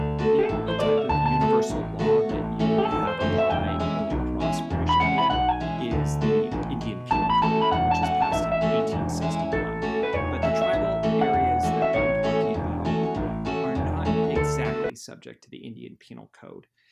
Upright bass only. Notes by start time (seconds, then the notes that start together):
Already playing: D2
0.38 muted upright bass stroke
0.49 A1
0.97 muted upright bass stroke
1.09 D2
1.58 muted upright bass stroke
1.69 A1
2.18 muted upright bass stroke
2.30 A1
2.78 muted upright bass stroke
2.90 G#1
3.08 muted upright bass stroke
3.20 F#1
3.39 muted upright bass stroke
3.51 E1
3.99 muted upright bass stroke
4.11 B1
4.59 muted upright bass stroke
4.70 E1
5.19 muted upright bass stroke
5.31 B1
5.79 muted upright bass stroke
5.91 D2
6.39 muted upright bass stroke
6.51 A1
7.00 muted upright bass stroke
7.12 A1
7.60 muted upright bass stroke
7.71 E1
8.20 muted upright bass stroke
8.32 A1
8.80 muted upright bass stroke
8.92 E1
9.41 muted upright bass stroke
9.53 A1
10.01 muted upright bass stroke
10.13 E1
10.62 muted upright bass stroke
10.73 A1
11.22 muted upright bass stroke
11.33 E1
11.83 muted upright bass stroke
11.95 A1
12.43 muted upright bass stroke
12.55 E1
13.03 muted upright bass stroke
13.16 A1
13.63 muted upright bass stroke
13.76 E1
14.24 muted upright bass stroke
14.35 D2
14.84 muted upright bass stroke